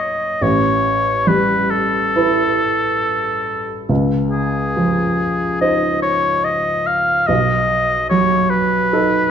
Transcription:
Already playing: grand piano B1 D#4 C#5, oboe D#5
0.41 grand piano A1, oboe C#5
1.27 grand piano G3, oboe B4
1.71 oboe A4
2.16 grand piano E4 B4
3.89 grand piano C#2
4.30 oboe G#4
4.77 grand piano F3
5.61 grand piano D#4 C5, oboe D#5
6.02 oboe C#5
6.44 oboe D#5
6.87 oboe F5
7.27 grand piano B1, oboe D#5
8.09 grand piano F#3, oboe C#5
8.50 oboe B4
8.93 grand piano D#4 A4

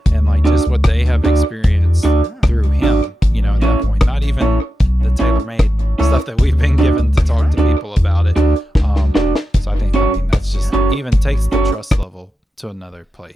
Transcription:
0.06 sub bass D2, kick, closed hi-hat
0.44 clean electric guitar D4 F#4 A4 D5, closed hi-hat
0.65 sub bass C#2, closed hi-hat
0.84 sub bass D2, kick, cross-stick, closed hi-hat
1.06 closed hi-hat
1.24 sub bass D2, clean electric guitar D4 F#4 A4 D5, closed hi-hat
1.64 sub bass E2, kick, closed hi-hat
2.03 sub bass D2, clean electric guitar D4 F#4 A4 D5, cross-stick, closed hi-hat
2.24 closed hi-hat
2.43 sub bass C#2, kick, cross-stick, closed hi-hat
2.64 closed hi-hat
2.82 sub bass G#1, clean electric guitar D4 F#4 A4 D5, open hi-hat
3.04 closed hi-hat
3.22 sub bass A1, kick, closed hi-hat
3.61 clean electric guitar C#4 E4 A4 C#5, closed hi-hat
3.82 sub bass G#1, closed hi-hat
4.01 sub bass A1, kick, cross-stick, closed hi-hat
4.22 closed hi-hat
4.40 sub bass A1, clean electric guitar C#4 E4 A4 C#5, closed hi-hat
4.80 sub bass B1, kick, closed hi-hat
5.19 sub bass A1, clean electric guitar C#4 E4 A4 C#5, closed hi-hat
5.40 closed hi-hat
5.59 sub bass G#1, kick, cross-stick, closed hi-hat
5.79 closed hi-hat
5.98 sub bass C#2, clean electric guitar C#4 E4 A4 C#5, open hi-hat
6.19 closed hi-hat
6.39 sub bass D2, kick, closed hi-hat
6.78 clean electric guitar D4 F#4 A4 D5, closed hi-hat
6.98 sub bass C#2, closed hi-hat
7.17 sub bass D2, kick, cross-stick, closed hi-hat
7.38 closed hi-hat
7.57 sub bass D2, clean electric guitar D4 F#4 A4 D5, closed hi-hat
7.96 sub bass E2, kick, closed hi-hat
8.36 sub bass D2, clean electric guitar D4 F#4 A4 D5, cross-stick, closed hi-hat
8.56 closed hi-hat
8.75 sub bass C#2, kick, snare
8.96 snare
9.15 sub bass E1, clean electric guitar D4 F#4 A4 D5, snare
9.35 snare
9.54 sub bass F#1, kick, closed hi-hat
9.93 clean electric guitar C#4 F#4 A4 C#5, closed hi-hat
10.14 sub bass E1, closed hi-hat
10.33 sub bass F#1, kick, cross-stick, closed hi-hat
10.54 closed hi-hat
10.73 sub bass F#1, clean electric guitar C#4 F#4 A4 C#5, closed hi-hat
10.93 muted clean electric guitar stroke
11.12 sub bass G#1, kick, closed hi-hat
11.52 sub bass F#1, clean electric guitar C#4 F#4 A4 C#5, closed hi-hat
11.72 muted clean electric guitar stroke, closed hi-hat
11.91 sub bass E1, kick, cross-stick, closed hi-hat

